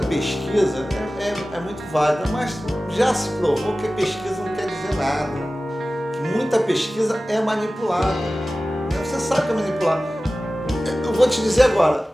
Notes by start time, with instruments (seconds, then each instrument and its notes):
Already playing: clean electric guitar F3 A3 D4
0.00 grand piano C2, tine electric piano C3 C4 D4, clean electric guitar C3, kick, closed hi-hat
0.04 tine electric piano E4, flugelhorn G4
0.08 tine electric piano A4
0.15 tine electric piano A#4
0.48 clean electric guitar A#3
0.91 clean electric guitar E4, kick, closed hi-hat
1.35 clean electric guitar G3, cross-stick, closed hi-hat
1.80 clean electric guitar A#3
2.24 grand piano A1, clean electric guitar G3, kick, closed hi-hat
2.64 tine electric piano G#3 D#4, flugelhorn A4
2.68 grand piano G#1, clean electric guitar G#2, tine electric piano F#4 A#4, flugelhorn A#4, kick, closed hi-hat
2.74 tine electric piano C5
3.13 clean electric guitar A#3
3.56 clean electric guitar C4, flugelhorn F#4, closed hi-hat
4.00 clean electric guitar F#3, cross-stick, closed hi-hat
4.46 clean electric guitar G#3
4.68 clean electric guitar A#3
4.91 grand piano G#1, clean electric guitar F#3, flugelhorn G#4, kick, closed hi-hat
5.32 tine electric piano C#3 C#4
5.36 clean electric guitar C#3, tine electric piano F4 A#4, flugelhorn A#4
5.42 tine electric piano D#5
5.80 clean electric guitar A#3
6.25 clean electric guitar F4
6.70 clean electric guitar G#3
7.14 clean electric guitar A#3
7.58 clean electric guitar G#3
7.98 tine electric piano D#3 A#3, crash
8.02 grand piano D#2, clean electric guitar D#3, tine electric piano D4 F4 G4, kick
8.08 tine electric piano C5
8.47 clean electric guitar G3, flugelhorn G4, closed hi-hat
8.91 clean electric guitar D4, flugelhorn A#4, kick, closed hi-hat
9.35 clean electric guitar C4, flugelhorn D5, snare, closed hi-hat
9.81 clean electric guitar D4, closed hi-hat
10.19 flugelhorn B4
10.24 grand piano A#1, clean electric guitar G3, kick, closed hi-hat
10.29 flugelhorn C5
10.65 tine electric piano D#3 A#3
10.69 grand piano D#2, clean electric guitar D#3, tine electric piano D4 F4 G4, kick, closed hi-hat
10.73 flugelhorn A#4, tine electric piano D5
11.13 clean electric guitar G3, closed hi-hat
11.58 clean electric guitar D4, kick, closed hi-hat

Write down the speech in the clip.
pesquisa é, é, é muito válida, mas já se provou que pesquisa não quer dizer nada. Que muita pesquisa é manipulada. Né? Você sabe que é manipulada. Eu vou te dizer agora,